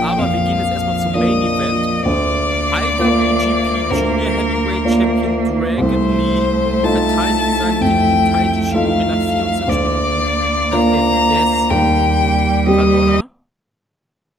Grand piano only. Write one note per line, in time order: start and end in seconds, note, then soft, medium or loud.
0.00 2.09 A#1 soft
0.00 0.16 A#3 soft
0.00 0.16 D4 soft
0.00 0.16 F4 soft
0.19 1.12 F2 soft
1.15 2.02 A#3 soft
1.15 2.02 D4 soft
1.15 2.02 F4 soft
2.05 2.96 D2 soft
2.98 3.87 A#3 soft
2.98 3.87 D4 soft
2.98 3.87 F4 soft
3.91 4.82 D2 soft
4.85 5.74 A#3 soft
4.85 5.75 D4 soft
4.85 5.75 F4 soft
5.78 6.80 C2 soft
6.83 7.76 A3 soft
6.83 7.77 D#4 soft
6.83 7.77 F4 soft
7.81 8.71 F2 soft
8.74 9.64 A3 soft
8.74 9.64 D#4 soft
8.74 9.65 F4 soft
9.68 10.70 D2 soft
10.73 11.67 A#3 soft
10.73 11.67 D4 soft
10.73 11.67 F4 soft
11.71 12.64 D#2 soft
12.67 13.21 G3 soft
12.67 13.21 C4 soft
12.67 13.21 G4 soft